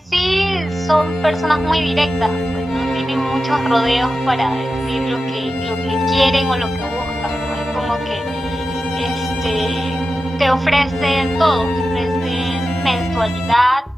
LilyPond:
<<
  \new Staff \with { instrumentName = "Violin" } { \time 6/8 \key f \major \tempo 4. = 45 r8 f''4. f''4 | e''8 e''4. e''4 | f''8 a''8 g''8 f''8 e''8 d''8 | g''2~ g''8 r8 |
f''8 bes''8 a''8 g''8 f''8 e''8 | }
  \new Staff \with { instrumentName = "Violin" } { \time 6/8 \key f \major r8 a'4. a'4 | bes'8 bes'4. bes'4 | a'4. bes'4.~ | bes'2. |
a'4. e'4. | }
  \new Staff \with { instrumentName = "Viola" } { \time 6/8 \key f \major r8 c'4. c'4 | c'8 c'4. c'4 | c'4. d'4. | c'2.~ |
c'2. | }
  \new Staff \with { instrumentName = "Cello" } { \clef bass \time 6/8 \key f \major f,4. f,4. | c4. c4. | f,4. d,4. | e,2. |
f,2. | }
>>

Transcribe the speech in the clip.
sí son personas muy directas, pues, no tienen muchos rodeos para decir lo que, lo que quieren o lo que buscan, ¿no? Es como que este, te ofrecen todo, te ofrecen mensualidad,